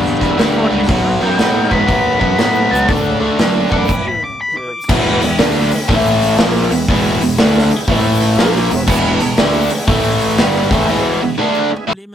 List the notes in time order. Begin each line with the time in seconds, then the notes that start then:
Already playing: E2 G2 D3 G3 B3 D4 G4 A4 G5
0.20 E2 G2 D3 G3 B3 D4 G4 C#5 E5, kick, snare
0.38 D2 G2 D3 G3 B3, snare, open hi-hat
0.42 D4 G4 B4 F#5
0.70 C#2 G2 D3 G3 B3 D4 G5
0.74 G4 B4
0.88 B1 B2 F#3 B3, kick, open hi-hat
0.92 B3 D#4 F#4 B4
1.21 F#2 B2 F#3 B3 D#4 F#4 C#5 G5
1.38 A2 B2 F#3 B3 D#4 F#4 B4 G5, snare, open hi-hat
1.70 G#2 B2 F#3 B3 D#4 F#4 B4 B5, kick
1.87 D#2 B2 F#3 B3 D#4 F#4 B4, kick, open hi-hat
2.19 F#2 B2 F#3 B3 D#4 F#4, kick
2.24 A4
2.38 A2 B2 F#3 B3 D#4 F#4 B4 B5, snare, open hi-hat
2.69 C#2 B2 F#3 B3 D#4 F#4 B4 A5
2.73 F#4
2.87 D2 D3 A3 D4 F#4 A4, kick, open hi-hat
3.19 D3 A3 D4 F#4 A4
3.38 F#2 D3 A3 D4 F#4 B4, snare, open hi-hat
3.70 F#2 D3 A3 D4 F#4 B4 D6, kick
3.89 kick, crash
4.08 B5
4.24 D6
4.41 B5
4.57 D6
4.89 E1 E2 B2 E3 G#3 B3 E4 G#4, kick, crash
5.21 E1 E2 B2 G#3 B3 E4 B4, open hi-hat
5.39 D2 D3 G#3 A3 B3 D4 E4 F#4, snare, open hi-hat
5.71 G#3 B3, muted overdriven electric guitar stroke, muted picked electric bass stroke, open hi-hat
5.75 E4 F#4
5.88 A1 A2 E3 A3 E4, kick, open hi-hat
5.93 A4
6.21 E3 A3 E4 A4, open hi-hat
6.38 A#1 A#2 F3 G#3 A#3 B3 E4, snare, open hi-hat
6.42 G#4
6.55 snare
6.71 E1 E2 B2 G#3 B3 E4 B4, open hi-hat
6.88 E1 E2 B2 E3 G#3 B3 E4 G#4, kick, open hi-hat
7.21 E1 E2 B2 G#3 B3 E4, open hi-hat
7.25 G#4
7.38 D2 D3 G#3 A3 B3 D4 E4 B4, snare, open hi-hat
7.70 G#3 B3 E4 G#4, muted picked electric bass stroke, muted overdriven electric guitar stroke, open hi-hat
7.86 A1 A2 E3 A3 E4 A4, kick, open hi-hat
8.18 E3 A3 E4 B4 A5, open hi-hat
8.35 A#1 A#2 F3 G#3 B3 E4 G#4 G#5, snare, open hi-hat
8.39 A#3
8.56 snare
8.69 E1 E2 B2 G#3 B3 E4 B4 E5, open hi-hat
8.86 E1 E2 B2 E3 G#3 B3 E4 B4, kick, crash
9.20 E1 E2 B2 G#3 B3 E4 G#4, open hi-hat
9.37 D2 D3 G#3 A3 B3 D4 E4 G#4, snare, open hi-hat
9.70 G#3 B3 E4 G#4, muted picked electric bass stroke, muted overdriven electric guitar stroke, open hi-hat
9.87 A1 A2 E3 A3 E4 A4, kick, open hi-hat
10.20 E3 A3 E4 G#4, open hi-hat
10.38 G1 G2 D3 G3 G#3 B3 E4 G#4, snare, open hi-hat
10.56 snare
10.71 A1 A2 E3 G#3 A3 B3 E4 G#4, kick, open hi-hat
10.88 E2 B2 E3 G#3 B3 E4 G#4
11.21 E2 B2 G#3 B3 E4 G#4
11.38 D3 G#3 A3 B3 D4 E4 G#4
11.71 G#3 B3 E4 G#4, muted overdriven electric guitar stroke
11.87 A2 E3 A3 E4 A4